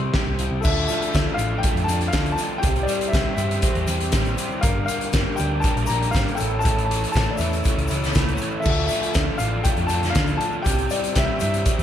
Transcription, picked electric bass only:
0.00 0.10 C3 medium
0.26 0.48 C2 medium
0.51 0.62 C2 medium
0.65 0.86 D2 loud
1.15 1.25 D2 medium
1.38 1.60 A1 medium
1.75 1.86 F2 medium
1.87 2.09 F2 medium
2.13 2.35 D2 medium
2.64 2.85 C2 loud
3.14 3.24 C2 medium
3.37 3.59 G2 medium
3.75 3.86 E2 medium
3.87 4.09 E2 medium
4.13 4.34 A1 medium
4.63 4.85 G1 loud
5.13 5.24 G1 medium
5.40 5.61 D2 medium
5.75 5.86 A#1 medium
5.90 6.11 A#1 medium
6.14 6.25 G#1 medium
6.41 7.04 A1 medium
7.16 7.25 A1 medium
7.39 7.60 E2 medium
7.77 7.87 C#2 medium
7.91 8.11 C#2 medium
8.16 8.36 C#2 medium
8.66 8.87 D2 loud
9.16 9.26 D2 medium
9.40 9.61 A1 medium
9.77 9.88 F2 medium
9.89 10.11 F2 medium
10.16 10.37 D2 medium
10.66 10.87 C2 loud
11.17 11.27 C2 medium
11.42 11.63 G2 medium
11.79 11.83 E2 medium

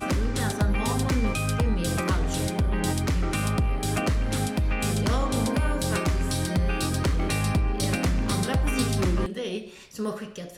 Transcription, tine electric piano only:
0.00 0.58 G#3 medium
0.00 0.58 A#3 medium
0.00 0.58 C4 medium
0.00 0.59 D#4 medium
0.00 0.59 G4 medium
0.60 1.20 G#3 medium
0.60 1.21 A#3 medium
0.60 1.21 C4 medium
0.60 1.21 D#4 medium
0.60 1.21 G4 medium
1.24 1.31 G#3 loud
1.24 1.32 A#3 medium
1.24 1.32 C4 medium
1.24 1.32 D#4 medium
1.24 1.32 G4 loud
1.59 1.95 F3 medium
1.59 1.95 G#3 medium
1.59 1.95 C4 medium
1.59 1.95 D#4 medium
1.59 1.95 G4 loud
1.98 2.56 F3 medium
1.98 2.56 G#3 medium
1.98 2.56 C4 medium
1.98 2.57 D#4 medium
1.98 2.57 G4 medium
2.58 3.19 F3 medium
2.58 3.19 G#3 medium
2.58 3.19 C4 medium
2.58 3.19 D#4 medium
2.58 3.20 G4 medium
3.22 3.30 F3 loud
3.22 3.30 G#3 medium
3.22 3.30 C4 medium
3.22 3.30 D#4 medium
3.22 3.30 G4 loud
3.58 3.93 G#3 medium
3.58 3.94 A#3 medium
3.58 3.94 C4 medium
3.58 3.94 D#4 medium
3.58 3.94 G4 medium
3.96 4.55 G#3 medium
3.96 4.55 A#3 medium
3.96 4.55 C4 medium
3.96 4.55 D#4 medium
3.96 4.55 G5 medium
4.57 5.17 G#3 medium
4.57 5.18 A#3 medium
4.57 5.18 C4 medium
4.57 5.18 D#4 medium
4.57 5.18 G4 medium
5.21 5.42 G#3 medium
5.21 5.42 A#3 medium
5.21 5.43 C4 medium
5.21 5.43 D#4 medium
5.21 5.43 G4 loud
5.46 5.54 G#3 medium
5.46 5.54 A#3 medium
5.46 5.54 C4 medium
5.46 5.54 D#4 medium
5.46 5.54 F4 medium
5.57 5.92 F3 medium
5.57 5.92 G#3 medium
5.57 5.92 C4 medium
5.57 5.92 D#4 medium
5.57 5.92 G4 medium
5.95 6.53 F3 medium
5.95 6.53 G#3 medium
5.95 6.53 C4 medium
5.95 6.53 D#4 medium
5.95 6.54 G4 medium
6.55 7.16 F3 medium
6.55 7.16 G#3 medium
6.55 7.16 C4 medium
6.55 7.16 D#4 medium
6.55 7.16 G4 medium
7.19 7.26 F3 loud
7.19 7.26 G#3 medium
7.19 7.26 C4 medium
7.19 7.27 D#4 medium
7.19 7.27 G4 loud
7.54 7.90 G#3 medium
7.54 7.90 A#3 medium
7.54 7.90 C4 medium
7.54 7.90 D#4 medium
7.54 7.90 G4 medium
7.93 8.51 G#3 medium
7.93 8.51 A#3 medium
7.93 8.51 C4 medium
7.93 8.52 D#4 medium
7.93 8.52 G4 medium
8.53 9.14 G#3 medium
8.53 9.14 A#3 medium
8.53 9.14 C4 medium
8.53 9.14 D#4 medium
8.53 9.15 G4 medium
9.17 9.25 G#3 loud
9.17 9.25 A#3 medium
9.17 9.25 C4 medium
9.17 9.25 D#4 medium
9.17 9.25 G4 loud

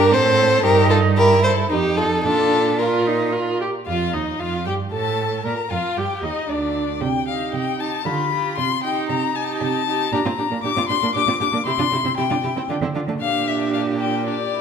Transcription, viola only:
0.00 0.13 D4 medium
0.12 0.64 C4 medium
0.64 1.18 D#4 medium
1.17 1.70 E4 medium
1.71 2.26 D#4 medium
2.25 2.78 D4 medium
2.79 3.08 F4 medium
3.07 3.34 D#4 medium
3.33 3.60 F4 medium
3.61 3.69 G4 medium
3.87 4.15 F4 medium
4.14 4.41 D#4 soft
4.40 4.66 F4 medium
4.67 4.75 G4 soft
4.93 5.44 A4 medium
5.45 5.53 A#4 medium
5.71 5.99 F4 medium
5.97 6.25 G4 soft
6.24 6.48 D#4 soft
6.49 7.00 D4 soft
7.28 7.78 D#4 soft
7.79 8.05 D#4 soft
8.05 8.31 F4 soft
8.32 8.57 F4 soft
8.83 9.34 D#4 soft
9.35 9.86 D#4 soft
9.87 10.12 D#4 soft
10.13 10.18 D4 medium
10.26 10.31 C4 soft
10.39 10.44 D4 soft
10.51 10.56 A#3 soft
10.64 10.69 D4 medium
10.76 10.82 C4 soft
10.89 10.94 D4 soft
11.03 11.08 A#3 soft
11.15 11.20 D4 medium
11.28 11.33 C4 soft
11.41 11.46 D4 soft
11.53 11.58 A#3 soft
11.66 11.71 E4 medium
11.79 11.84 D4 soft
11.93 11.98 E4 soft
12.05 12.10 C4 soft
12.17 12.23 E4 medium
12.31 12.36 D4 soft
12.44 12.49 E4 soft
12.57 12.62 C4 soft
12.69 12.74 D4 medium
12.82 12.87 C4 soft
12.95 13.00 D4 soft
13.08 13.13 A3 soft
13.20 14.22 D4 soft
14.26 14.34 D4 soft
14.53 14.61 E4 soft

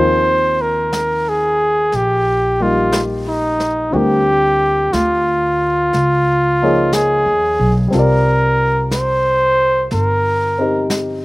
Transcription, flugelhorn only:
0.00 0.63 C5 medium
0.62 1.30 A#4 medium
1.29 1.97 G#4 medium
1.96 2.64 G4 medium
2.62 3.03 F4 medium
3.28 3.95 D#4 medium
3.93 3.96 F#4 medium
3.93 4.95 G4 medium
4.93 6.95 F4 medium
6.94 7.76 G#4 medium
7.92 8.88 A#4 medium
8.93 9.87 C5 medium
9.93 10.87 A#4 medium

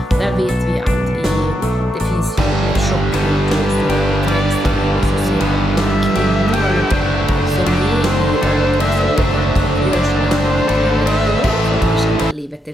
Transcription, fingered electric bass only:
0.11 0.37 B1 medium
0.49 0.75 B1 medium
0.87 1.13 B1 medium
1.24 1.50 F#1 medium
1.62 1.88 B1 medium
2.00 2.26 A1 medium
2.38 2.71 G1 medium
2.76 3.09 G1 medium
3.14 3.79 G1 medium
3.88 4.54 G1 medium
4.66 4.98 G1 medium
5.03 5.36 G1 medium
5.41 6.06 G1 medium
6.16 6.81 G1 medium
6.91 7.24 F#1 medium
7.29 7.62 F#1 medium
7.67 8.32 F#1 medium
8.43 9.08 F#1 medium
9.18 9.51 F#1 medium
9.55 9.88 F#1 medium
9.95 10.59 F#1 medium
10.69 11.34 G#1 medium
11.45 11.77 A1 medium
11.82 12.14 A1 medium
12.20 12.31 A1 medium

